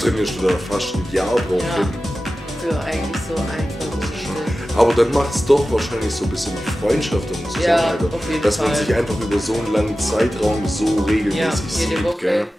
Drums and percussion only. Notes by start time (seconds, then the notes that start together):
0.05 kick, closed hi-hat, shaker
0.17 closed hi-hat
0.28 open hi-hat, shaker
0.39 closed hi-hat, shaker
0.50 kick, clap, closed hi-hat, shaker
0.61 closed hi-hat
0.72 open hi-hat, shaker
0.83 closed hi-hat, shaker
0.94 kick, closed hi-hat, shaker
1.05 open hi-hat
1.16 open hi-hat, shaker
1.27 closed hi-hat, shaker
1.38 kick, clap, closed hi-hat, shaker
1.49 closed hi-hat
1.59 open hi-hat, mid tom, shaker
1.71 closed hi-hat, shaker
1.82 kick, closed hi-hat, shaker
1.93 closed hi-hat
2.04 kick, open hi-hat, mid tom, shaker
2.15 closed hi-hat, shaker
2.26 kick, clap, closed hi-hat, shaker
2.37 closed hi-hat
2.48 open hi-hat, shaker
2.59 closed hi-hat, shaker
2.70 kick, closed hi-hat, shaker
2.82 closed hi-hat
2.92 open hi-hat, shaker
3.04 closed hi-hat, shaker
3.14 kick, clap, closed hi-hat, shaker
3.26 closed hi-hat
3.37 open hi-hat, mid tom, shaker
3.48 closed hi-hat, shaker
3.58 kick, closed hi-hat, shaker
3.70 closed hi-hat
3.81 open hi-hat, shaker
3.92 closed hi-hat, shaker
4.03 kick, clap, closed hi-hat, shaker
4.14 closed hi-hat
4.25 open hi-hat, shaker
4.36 closed hi-hat, shaker
4.47 kick, closed hi-hat, shaker
4.58 open hi-hat
4.69 open hi-hat, shaker
4.79 closed hi-hat, shaker
4.91 kick, clap, closed hi-hat, shaker
5.02 closed hi-hat, shaker
5.13 open hi-hat, mid tom, shaker
5.24 closed hi-hat, shaker
5.35 kick, closed hi-hat, shaker
5.46 closed hi-hat, shaker
5.57 kick, open hi-hat, mid tom, shaker
5.68 closed hi-hat, shaker
5.79 kick, clap, closed hi-hat, shaker
5.90 closed hi-hat, shaker
6.01 open hi-hat, shaker
6.12 closed hi-hat, shaker
6.23 kick, closed hi-hat, shaker
6.34 closed hi-hat
6.45 open hi-hat, shaker
6.56 closed hi-hat, shaker
6.67 kick, clap, closed hi-hat, shaker
6.79 closed hi-hat
6.90 open hi-hat, mid tom, shaker
7.01 closed hi-hat, shaker
7.11 kick, closed hi-hat, shaker
7.23 closed hi-hat
7.34 open hi-hat, shaker
7.45 closed hi-hat, shaker
7.56 kick, clap, closed hi-hat, shaker
7.67 closed hi-hat
7.77 open hi-hat, shaker
7.88 closed hi-hat, shaker
7.99 kick, closed hi-hat, shaker
8.11 open hi-hat
8.21 open hi-hat, shaker
8.33 closed hi-hat, shaker
8.44 kick, clap, closed hi-hat, shaker
8.55 closed hi-hat
8.65 open hi-hat, mid tom, shaker
8.77 closed hi-hat, shaker
8.88 kick, closed hi-hat, shaker
8.99 closed hi-hat
9.10 kick, open hi-hat, mid tom, shaker
9.21 closed hi-hat, shaker
9.32 kick, clap, closed hi-hat, shaker
9.43 closed hi-hat
9.54 open hi-hat, shaker
9.65 closed hi-hat, shaker
9.76 kick, closed hi-hat, shaker
9.88 closed hi-hat
9.99 open hi-hat, shaker
10.09 closed hi-hat, shaker
10.20 kick, clap, closed hi-hat, shaker
10.32 closed hi-hat
10.43 open hi-hat, mid tom, shaker
10.54 closed hi-hat, shaker
10.65 kick, closed hi-hat, shaker
10.76 closed hi-hat
10.86 open hi-hat, shaker
10.98 closed hi-hat, shaker
11.09 kick, clap, closed hi-hat, shaker
11.20 closed hi-hat
11.31 open hi-hat, shaker
11.42 closed hi-hat, shaker
11.53 kick, closed hi-hat, shaker
11.64 open hi-hat
11.75 open hi-hat, shaker
11.86 closed hi-hat, shaker
11.97 kick, clap, closed hi-hat, shaker
12.08 closed hi-hat